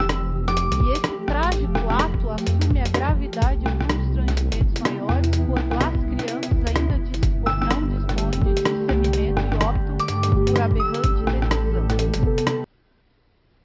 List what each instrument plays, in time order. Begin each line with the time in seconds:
Already playing: detuned saw bass F1, ambient pad F3 A3 G4
0.00 cross-stick
0.09 cross-stick, closed hi-hat
0.48 synth bell D6, cross-stick, closed hi-hat
0.57 closed hi-hat
0.71 detuned saw bass C2, closed hi-hat
0.80 kick
0.95 closed hi-hat
1.04 cross-stick, closed hi-hat
1.28 detuned saw bass A1, cross-stick
1.43 closed hi-hat
1.52 closed hi-hat
1.66 detuned saw bass F1
1.75 cross-stick
1.90 cross-stick
1.99 cross-stick, closed hi-hat
2.14 kick
2.38 closed hi-hat
2.46 detuned saw bass F2, closed hi-hat
2.61 closed hi-hat
2.70 kick
2.85 closed hi-hat
2.94 cross-stick, closed hi-hat
3.09 kick
3.33 closed hi-hat
3.42 detuned saw bass C2, ambient pad C3 B3 E4, kick, closed hi-hat
3.66 cross-stick
3.81 cross-stick
3.89 cross-stick, closed hi-hat
4.28 cross-stick, closed hi-hat
4.37 closed hi-hat
4.52 detuned saw bass G1, closed hi-hat
4.61 kick
4.76 closed hi-hat
4.85 cross-stick, closed hi-hat
5.09 detuned saw bass E2, cross-stick
5.24 closed hi-hat
5.33 closed hi-hat
5.48 detuned saw bass C2
5.57 cross-stick
5.71 cross-stick
5.81 cross-stick, closed hi-hat
5.95 kick
6.19 cross-stick, closed hi-hat
6.28 closed hi-hat
6.43 closed hi-hat
6.51 detuned saw bass D2, kick
6.67 closed hi-hat
6.76 cross-stick, closed hi-hat
6.90 kick
6.99 detuned saw bass G1
7.14 closed hi-hat
7.21 detuned saw bass G1, ambient pad D3 A3 G4, synth texture G3 G4, kick, closed hi-hat
7.46 synth bell E6, cross-stick
7.61 synth bell E6, cross-stick
7.71 cross-stick, closed hi-hat
8.09 cross-stick, closed hi-hat
8.18 closed hi-hat
8.33 detuned saw bass F1, closed hi-hat
8.38 synth keys D3, kick
8.42 synth keys A3
8.46 synth keys G4
8.57 closed hi-hat
8.65 cross-stick, closed hi-hat
8.89 detuned saw bass C2, cross-stick
9.04 closed hi-hat
9.13 ambient pad A4, closed hi-hat
9.28 detuned saw bass G1
9.37 cross-stick
9.52 cross-stick
9.61 cross-stick, closed hi-hat
9.75 kick
9.99 synth bell D6, closed hi-hat
10.08 detuned saw bass G2, closed hi-hat
10.23 closed hi-hat
10.28 synth keys D3 A3, kick
10.36 synth keys G4
10.47 closed hi-hat
10.56 cross-stick, closed hi-hat
10.71 kick
10.80 synth bell E6
10.94 closed hi-hat
11.04 detuned saw bass A1, ambient pad C3 B3, kick, closed hi-hat
11.27 cross-stick
11.42 cross-stick
11.51 cross-stick, closed hi-hat
11.90 cross-stick, closed hi-hat
11.99 closed hi-hat
12.14 detuned saw bass G1, closed hi-hat
12.19 synth keys C3 B3
12.23 synth keys A4, kick
12.38 closed hi-hat
12.47 cross-stick, closed hi-hat